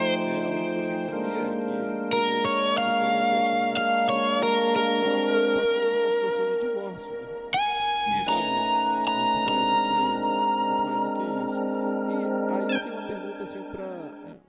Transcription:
Already playing: tonewheel organ F3 A3 D#4 G5, overdriven electric guitar C5
1.12 tonewheel organ G#3 A#3 D4 A#4
2.13 overdriven electric guitar A#4
2.45 overdriven electric guitar C#5
2.78 overdriven electric guitar F5
3.77 overdriven electric guitar F5
4.09 overdriven electric guitar C#5
4.43 overdriven electric guitar A#4
4.76 overdriven electric guitar A#4
5.05 tonewheel organ G#3 C4 D4 A#4
7.54 overdriven electric guitar G#5
8.26 tonewheel organ A3 C#4 D#4 B4, overdriven electric guitar A#5
9.07 overdriven electric guitar A#5
9.46 tonewheel organ G#3 C4 D4 A#4, overdriven electric guitar A#5

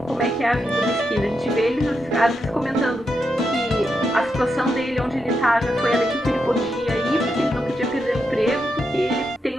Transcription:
Already playing: tuba E1
0.07 snare
0.20 upright piano B3 E4 G#4, snare
0.53 tuba B1, violin B4, kick
0.67 violin D5, snare
0.82 upright piano B3 E4 G#4, violin E5, snare
0.99 violin D5
1.16 tuba E1, violin B4, kick
1.47 upright piano B3 E4 G#4, snare
1.80 tuba E2, kick, snare
2.11 upright piano B3 E4 G#4, snare
2.28 snare
2.44 tuba A1, kick
2.60 snare
2.75 upright piano C4 E4 A4, snare
3.07 tuba E2, violin B4, koto B4, kick
3.20 violin C5, koto C5
3.38 upright piano C4 E4 A4, koto E5, violin E5, snare
3.53 violin F5, koto F5
3.70 tuba A1, violin E5, koto E5, kick
3.83 violin D5, koto D5 E5, snare
4.02 upright piano C4 E4 A4, violin E5, koto E5, snare
4.19 violin C5
4.28 koto C5
4.34 tuba E2, koto B4, violin B4, kick
4.66 upright piano C4 E4 A4, snare
4.98 tuba E1, kick
5.28 upright piano B3 E4 G#4, snare
5.61 tuba B1, violin B4, koto B4, kick
5.77 violin D5, koto D5
5.91 upright piano B3 E4 G#4, violin E5, koto E5, snare
6.10 violin D5, koto D5
6.25 tuba E1, violin C5, koto C5, kick
6.56 upright piano B3 E4 G#4, violin B4, snare
6.72 koto B4, violin B4
6.88 tuba B1, koto D5, violin D5, kick, snare
7.04 tuba G#1, snare
7.19 tuba B1, upright piano B3 E4 G#4, koto E5, violin E5, snare
7.27 violin F5
7.34 tuba D2, koto E5, violin E5, snare
7.52 tuba D2, violin B4, kick
7.67 snare
7.82 upright piano D4 F#4 A4, snare
7.98 violin C5, snare
8.14 tuba A1, kick, snare
8.46 upright piano D4 F#4 A4, violin D5, snare
8.79 tuba D2, violin F5, kick
9.10 upright piano D4 F#4 A4, snare

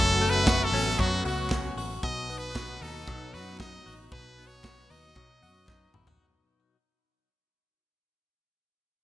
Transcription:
Already playing: fingered electric bass F#1, clean electric guitar F#2 F#3 A3 C#4 F#4, string section F#3 A3 B3, trumpet A4
0.21 clean electric guitar A3, hi-hat pedal, open hi-hat
0.30 trumpet B4
0.47 clean electric guitar F#4, kick, snare, clap, hi-hat pedal, open hi-hat
0.64 trumpet A4
0.72 fingered electric bass A1, clean electric guitar C#4, hi-hat pedal, open hi-hat
0.99 fingered electric bass F#2, clean electric guitar F#3, trumpet F#4, kick, clap, hi-hat pedal, open hi-hat
1.25 fingered electric bass C#2, clean electric guitar F#4, trumpet F#4, hi-hat pedal, open hi-hat
1.50 clean electric guitar C#4, kick, snare, clap, hi-hat pedal, open hi-hat
1.77 fingered electric bass A1, clean electric guitar F#4, hi-hat pedal, open hi-hat
2.03 fingered electric bass B1, clean electric guitar B2, string section F#3 B3 D#4, trumpet D#5, kick
2.29 clean electric guitar B3, hi-hat pedal, open hi-hat
2.38 trumpet B4
2.55 clean electric guitar F#4, kick, snare, clap
2.81 fingered electric bass D#2, clean electric guitar D#4, trumpet A4, hi-hat pedal, open hi-hat
3.07 fingered electric bass B2, clean electric guitar F#3, kick, clap, hi-hat pedal, open hi-hat
3.33 fingered electric bass F#2, clean electric guitar F#4, trumpet B4, hi-hat pedal, open hi-hat
3.58 clean electric guitar D#4, trumpet D#5, kick, snare, clap
3.86 fingered electric bass A1, clean electric guitar F#4, hi-hat pedal, open hi-hat
4.12 fingered electric bass B1, clean electric guitar B2, trumpet B4, kick, hi-hat pedal, open hi-hat
4.38 clean electric guitar B3, hi-hat pedal, open hi-hat
4.47 trumpet C#5
4.64 clean electric guitar F#4, kick, snare, clap, hi-hat pedal, open hi-hat
4.90 fingered electric bass D#2, clean electric guitar D#4, trumpet D#5, hi-hat pedal, open hi-hat
5.15 fingered electric bass B2, clean electric guitar F#3, kick, clap, hi-hat pedal, open hi-hat
5.42 fingered electric bass F#2, clean electric guitar F#4, hi-hat pedal, open hi-hat
5.67 clean electric guitar D#4, kick, snare, clap
5.94 fingered electric bass A1, clean electric guitar E4, mid tom
6.07 clean electric guitar F#4, floor tom

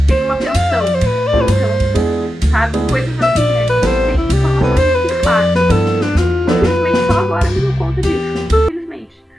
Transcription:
0.08 upright bass D2, alto saxophone C5, kick, ride
0.40 muted upright bass stroke, snare
0.47 alto saxophone E5
0.54 upright bass F2, alto saxophone F5, kick, hi-hat pedal, ride
0.71 alto saxophone E5
0.80 alto saxophone D5
0.87 ride
0.94 alto saxophone C5
1.01 upright bass A2, kick, ride
1.06 alto saxophone B4
1.27 alto saxophone D5
1.33 grand piano A3 C4 E4 F4 G4, kick
1.41 alto saxophone B4
1.48 upright bass G2, alto saxophone C5, kick, hi-hat pedal, ride
1.80 kick, ride
1.94 upright bass E2, grand piano G#3 B3 D4 E4 G#4, kick, ride
2.42 upright bass D2, kick, hi-hat pedal, ride
2.73 grand piano G#3 B3 D4 E4 G#4, ride
2.89 upright bass B1, kick, ride
3.21 alto saxophone E5, snare
3.35 upright bass A#1, alto saxophone D5, kick, hi-hat pedal, ride
3.68 alto saxophone B4, ride
3.82 upright bass A1, grand piano G3 B3 C4 E4 A4, kick, snare, ride
3.86 alto saxophone C5
4.14 alto saxophone E4, kick
4.29 upright bass C2, alto saxophone G4, kick, hi-hat pedal, ride
4.60 grand piano G3 B3 C4 E4 A4, alto saxophone B4, kick
4.76 upright bass E2, alto saxophone C5, kick, ride
4.95 alto saxophone B4
5.08 alto saxophone C5, ride
5.23 upright bass F2, alto saxophone D5, kick, hi-hat pedal, ride
5.55 alto saxophone B4, snare
5.69 upright bass G2, grand piano F3 B3 D4 E4 A4, alto saxophone A4, kick, ride
5.86 snare
6.01 alto saxophone D4, snare
6.15 upright bass E2, alto saxophone F4, snare, hi-hat pedal
6.47 grand piano F3 B3 D4 E4 B4, alto saxophone A4, snare
6.61 upright bass F2, snare
6.66 alto saxophone B4
6.94 snare
7.09 upright bass G2, snare, hi-hat pedal
7.41 kick, crash
7.56 upright bass C2, kick
8.03 upright bass E2, alto saxophone G4, kick, hi-hat pedal, ride
8.35 snare
8.50 upright bass D2, alto saxophone A4, kick, ride

